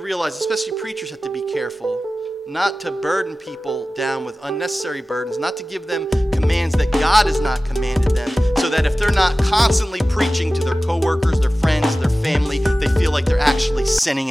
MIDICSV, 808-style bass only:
0, 0, Header, 1, 2, 480
1, 0, Start_track
1, 0, Key_signature, 1, "minor"
1, 0, Tempo, 408163
1, 1443, Time_signature, 4, 2, 24, 8
1, 16449, End_track
2, 0, Start_track
2, 0, Title_t, "808-style bass"
2, 0, Program_c, 0, 38
2, 7203, Note_on_c, 0, 28, 117
2, 7433, Note_off_c, 0, 28, 0
2, 7442, Note_on_c, 0, 40, 110
2, 7903, Note_off_c, 0, 40, 0
2, 7924, Note_on_c, 0, 28, 109
2, 8643, Note_on_c, 0, 27, 101
2, 8660, Note_off_c, 0, 28, 0
2, 9327, Note_off_c, 0, 27, 0
2, 9363, Note_on_c, 0, 28, 110
2, 9593, Note_off_c, 0, 28, 0
2, 9843, Note_on_c, 0, 28, 107
2, 10073, Note_off_c, 0, 28, 0
2, 10322, Note_on_c, 0, 27, 102
2, 10668, Note_off_c, 0, 27, 0
2, 10684, Note_on_c, 0, 28, 103
2, 11029, Note_off_c, 0, 28, 0
2, 11043, Note_on_c, 0, 33, 117
2, 11273, Note_off_c, 0, 33, 0
2, 11283, Note_on_c, 0, 33, 111
2, 11513, Note_off_c, 0, 33, 0
2, 11765, Note_on_c, 0, 40, 107
2, 13157, Note_off_c, 0, 40, 0
2, 13203, Note_on_c, 0, 33, 112
2, 13664, Note_off_c, 0, 33, 0
2, 13684, Note_on_c, 0, 45, 108
2, 14043, Note_on_c, 0, 40, 102
2, 14061, Note_off_c, 0, 45, 0
2, 14157, Note_off_c, 0, 40, 0
2, 14163, Note_on_c, 0, 45, 107
2, 14403, Note_on_c, 0, 52, 99
2, 14420, Note_off_c, 0, 45, 0
2, 14517, Note_off_c, 0, 52, 0
2, 14524, Note_on_c, 0, 33, 103
2, 14869, Note_off_c, 0, 33, 0
2, 14883, Note_on_c, 0, 28, 117
2, 15113, Note_off_c, 0, 28, 0
2, 15123, Note_on_c, 0, 40, 109
2, 15584, Note_off_c, 0, 40, 0
2, 15603, Note_on_c, 0, 28, 109
2, 16323, Note_on_c, 0, 27, 97
2, 16341, Note_off_c, 0, 28, 0
2, 16449, Note_off_c, 0, 27, 0
2, 16449, End_track
0, 0, End_of_file